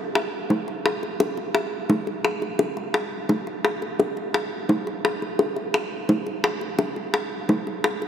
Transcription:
0.15 high bongo
0.50 high bongo, low bongo
0.68 high bongo
0.86 high bongo
1.03 high bongo
1.20 high bongo
1.37 high bongo
1.55 high bongo
1.90 high bongo, low bongo
2.07 high bongo
2.25 high bongo
2.42 high bongo
2.59 high bongo
2.77 high bongo
2.94 high bongo
3.29 high bongo, low bongo
3.47 high bongo
3.65 high bongo
3.82 high bongo
4.00 high bongo
4.17 high bongo
4.34 high bongo
4.69 high bongo, low bongo
4.87 high bongo
5.05 high bongo
5.22 high bongo
5.39 high bongo
5.56 high bongo
5.74 high bongo
6.09 high bongo, low bongo
6.26 high bongo
6.44 high bongo
6.61 high bongo
6.79 high bongo
6.96 high bongo
7.14 high bongo
7.49 high bongo, low bongo
7.67 high bongo
7.84 high bongo
8.02 high bongo

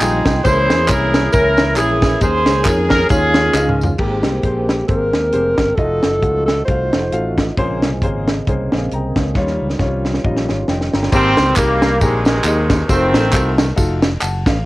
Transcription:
Already playing: F3 G#3 C4 D#4 G#4 G5
0.01 A#1 G3 D#4 F4 G#4, clap, ride, tambourine
0.26 C2, kick, snare, ride, tambourine
0.45 C#2 C#3 E3 G#3 A#3 C#4 E4 G#4 A#4 C5, kick, ride, tambourine
0.70 E2, snare, ride, tambourine
0.88 C2 G#3 C#4 E4 G#4 A#4, kick, clap, ride, tambourine
1.14 snare, ride, tambourine
1.33 C#2 G#3 C#4 E4 G#4 A#4, kick, ride, tambourine
1.57 snare, ride, tambourine
1.76 A#1 G#3 C#4 E4 G#4 A#4, clap, ride, tambourine
2.02 kick, snare, ride, tambourine
2.21 D#2 D#3 G#3 C#4 D#4 G#4 A#4 C5, kick, ride, tambourine
2.46 C#2, snare, ride, tambourine
2.65 F2 G#3 C#4 D#4 A#4, kick, clap, ride, tambourine
2.90 A#4, kick, snare, ride, tambourine
3.09 D#2 D#3 G#3 C#4 D#4 F4 G#4 C#5, kick, ride, tambourine
3.34 snare, ride, tambourine
3.53 C#2 G#3 D#4 F4 D#5, snare, clap, tambourine
3.69 mid tom
3.81 floor tom, tambourine
3.98 G#1 G#2 G#3 A#3 C4 G4 A#4, kick, crash
4.23 C2, snare, closed hi-hat
4.43 A#1 G#3 C4 G4 C5, kick, closed hi-hat
4.69 snare, closed hi-hat
4.88 G#1 G#3 C4 G4 A#4 C5, kick, closed hi-hat
5.13 D#2, snare, closed hi-hat
5.33 F1 G#3 C4 G4 C5, closed hi-hat
5.58 G1, kick, snare, closed hi-hat
5.75 F1 F3 A3 D#4 F4 F#4 A4 D#5, kick, closed hi-hat
6.03 F#1, snare, closed hi-hat
6.22 C#2 A3 F4 F#4 F#5, kick, closed hi-hat
6.46 A4, snare, closed hi-hat
6.65 C2 A3 F4 F#4 C5 F5, kick, closed hi-hat
6.92 F1, snare, closed hi-hat
7.12 A1 A3 F4 F#4 F5, closed hi-hat
7.38 kick, snare, closed hi-hat
7.57 A#1 A#2 C#3 G#3 A#3 C4 C#4 G#4 C5, kick, closed hi-hat
7.82 C2, snare, closed hi-hat
8.02 G#1 A#3 C#4 G#4 C5, kick, closed hi-hat
8.28 snare, closed hi-hat
8.47 C2 A#3 C#4 G#4 C5, kick, closed hi-hat
8.72 A#1 F5 G#5, snare, closed hi-hat
8.91 C2 G5 A#5, closed hi-hat
9.16 C#2 C#5 F5, kick, snare, closed hi-hat
9.34 D#2 D#3 F3 G3 C#4 D#4 F4 C#5, kick, snare
9.47 snare
9.62 C#2
9.70 snare
9.79 C2 G3 D#4 F4 C#5, kick, snare
10.05 snare
10.14 snare
10.25 A#1 G3 D#4 F4 D#5, kick
10.37 snare
10.49 G#1 C#5 F5, snare
10.68 F1 D#5 G5, snare
10.81 snare
10.93 G1 G5 A#5, snare
11.03 snare
11.12 G#1 G#2 D#3 G3 A#3 C4 D#4 G4 G#4 C5, kick, crash, tambourine
11.37 C#2, snare, ride, tambourine
11.56 C2 D#3 G3 A#3 D#4 G4 G#4 A#4, kick, clap, ride, tambourine
11.82 snare, ride, tambourine
12.01 A#1 C3 D#3 G#3 A#3 D#4 G4 G#4 A#4, kick, ride, tambourine
12.25 C3 D#3 G#3, snare, ride, tambourine
12.44 D#2 A#3 D#4 G4 G#4 D#5, clap, ride, tambourine
12.70 kick, snare, ride, tambourine
12.89 F1 D#3 A3 C4 D#4 F4 F#4 C5, kick, ride, tambourine
13.14 A1, snare, ride, tambourine
13.33 C2 A3 D#4 F4 F#4 A4, kick, clap, ride, tambourine
13.58 snare, ride, tambourine
13.76 F1 A3 D#4 F4 F#4 A4, kick, ride, tambourine
14.02 snare, ride, tambourine
14.20 F#1 F#5 A5, clap, ride, tambourine
14.46 A1 F5, kick, snare, ride, tambourine

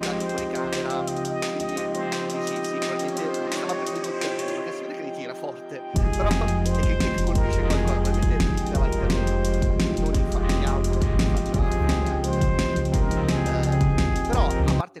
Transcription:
Already playing: G#1 F3 G#3 D#4 F4 G4 D#5 G5
0.03 snare, closed hi-hat
0.10 C4 F4 G4 D#5
0.20 F3 G#3 C5, closed hi-hat
0.29 closed hi-hat
0.36 C#2 C4 F4 G4 D#5, closed hi-hat, riser
0.55 C5, closed hi-hat
0.61 C#2 C4 F4
0.66 G4 D#5
0.73 snare, closed hi-hat
0.90 F5, closed hi-hat
1.08 D#5, closed hi-hat
1.16 closed hi-hat
1.25 D#5, closed hi-hat
1.42 snare, closed hi-hat
1.60 C#2 D#5, closed hi-hat
1.69 closed hi-hat
1.76 C4 F4 G4 D#5, closed hi-hat
1.95 C5, closed hi-hat
2.00 C#2 C4 F4
2.05 G4 D#5
2.12 snare, closed hi-hat
2.30 D#5, closed hi-hat
2.47 closed hi-hat
2.56 closed hi-hat
2.64 closed hi-hat
2.82 C#2, snare, closed hi-hat
2.99 closed hi-hat
3.08 C#5, closed hi-hat
3.15 C#2 C4 F4 G4 C5 D#5, closed hi-hat
3.34 closed hi-hat
3.40 C#2 C3 F4
3.45 G4 D#5
3.52 C#5, snare, closed hi-hat
3.69 closed hi-hat
3.87 D#5, closed hi-hat
3.96 closed hi-hat
4.04 C5, closed hi-hat
4.21 snare, closed hi-hat
4.39 C#2 C#5, closed hi-hat
4.48 closed hi-hat
5.94 F1 F3 G#3 D#4 F4 G4 G#4 D#5 G5, kick, closed hi-hat
6.13 closed hi-hat
6.19 F1 G#3 F4
6.24 D#5 G5
6.31 snare, closed hi-hat
6.48 closed hi-hat
6.66 C5, closed hi-hat
6.75 closed hi-hat
6.83 kick, closed hi-hat
7.00 snare, closed hi-hat
7.18 F1, closed hi-hat
7.27 closed hi-hat
7.34 G#3 F4 G4 A#4 D#5, kick, closed hi-hat
7.53 closed hi-hat
7.58 F1 G#3 F4
7.63 D#5 G5
7.70 G#4, snare, closed hi-hat
7.88 closed hi-hat
8.05 G#4, closed hi-hat
8.14 closed hi-hat
8.22 kick, closed hi-hat
8.40 F1, snare, closed hi-hat
8.49 kick
8.57 closed hi-hat
8.66 closed hi-hat
8.73 F1 G#3 F4 G4 A#4 D#5, kick, closed hi-hat
8.92 closed hi-hat
8.98 F1 G#3 F4
9.03 G4 D#5
9.10 C5, snare, closed hi-hat
9.27 closed hi-hat
9.45 closed hi-hat
9.54 closed hi-hat
9.62 kick, closed hi-hat
9.80 snare, closed hi-hat
9.97 F1, closed hi-hat
10.06 closed hi-hat
10.13 G#3 F4 G4 D#5, kick, closed hi-hat
10.32 closed hi-hat
10.38 F1 G#3 F4
10.42 G4 D#5
10.49 snare, closed hi-hat
10.67 closed hi-hat
10.84 closed hi-hat
10.93 closed hi-hat
11.00 G#1 G#3 F4 G4 D#5, kick, closed hi-hat
11.19 snare, closed hi-hat
11.26 C4 F4 G4 D#5, kick
11.37 C4 D#4 G5, closed hi-hat
11.46 closed hi-hat
11.52 C#2 C4 F4 G4 G#4 D#5, kick, closed hi-hat
11.72 closed hi-hat
11.77 C#2 C4 F4
11.82 D#5 G5
11.89 snare, closed hi-hat
12.06 closed hi-hat
12.24 C5, closed hi-hat
12.33 closed hi-hat
12.41 kick, closed hi-hat
12.59 snare, closed hi-hat
12.76 C#2, closed hi-hat
12.85 C5, closed hi-hat
12.92 C4 F4 G4 A#4 D#5, kick, closed hi-hat
13.11 closed hi-hat
13.17 C#2 C4 F4
13.21 D#5 G5
13.29 G#4, snare, closed hi-hat
13.46 closed hi-hat
13.63 G#4, closed hi-hat
13.72 closed hi-hat
13.81 kick, closed hi-hat
13.98 C#2, snare, closed hi-hat
14.07 kick
14.16 closed hi-hat
14.25 closed hi-hat
14.31 C#2 C4 F4 G4 A#4 D#5, kick, closed hi-hat
14.51 closed hi-hat
14.56 C#2 C4 F4
14.61 G4 D#5
14.68 C5, snare, closed hi-hat

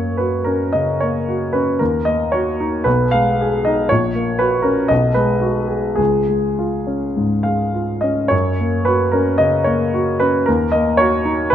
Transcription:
Already playing: F#2 A#3 C#5
0.17 F#4 B4
0.44 C#4 A#4
0.73 C#3 D#5
1.00 A#3 C#5
1.29 F#4
1.53 C#4 B4
1.79 D#2 A#4
2.05 A#3 D#5
2.32 F#4 C#5
2.60 D#4
2.84 B1 B4
3.11 G#3 F5
3.41 G#4
3.65 D#4 D#5
3.89 A#1 C#5
4.15 A#3
4.39 F#4 B4
4.62 C#4 A#4
4.88 B1 D#5
5.14 G#3 B4
5.41 F#4
5.68 G#4
5.96 C#2 G#4
6.28 G#3
6.59 F4
6.87 C#4
7.16 G#2
7.43 G#3 F5
7.74 F4
8.01 C#4 D#5
8.28 F#2 C#5
8.60 A#3
8.85 F#4 B4
9.12 C#4 A#4
9.38 C#3 D#5
9.64 A#3 C#5
9.94 F#4
10.20 C#4 B4
10.46 D#2 A#4
10.72 A#3 D#5
10.97 F#4 C#5
11.25 D#4
11.50 B4

